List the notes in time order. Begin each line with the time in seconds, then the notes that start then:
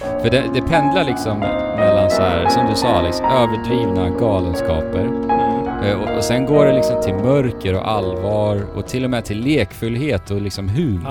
0.01 A#1 C#5
0.39 C#4 F4
0.74 F3 C#4 F4 G#5
1.08 A#1 F#5
1.42 C4 D#4 F5
1.78 F#3 C4 D#4 D#5
2.10 E2 G3 A#3 C4 E5
2.45 F2 F3 A#3 C#4 G#5
2.82 F2 F3 C4 D#4 A5
3.24 A#2 A#5
3.69 A#3 C#4
4.15 F3 A#3 C#4
4.54 A#2 C#5
4.92 A#3 C#4
5.29 F3 A#3 C#4 G#5
5.66 A#2 F#5
6.07 A#3 D#4 F5
6.54 F#3 A#3 D#4 D#5
7.02 A#1 F2 A#4
7.92 F4 A#4 C#5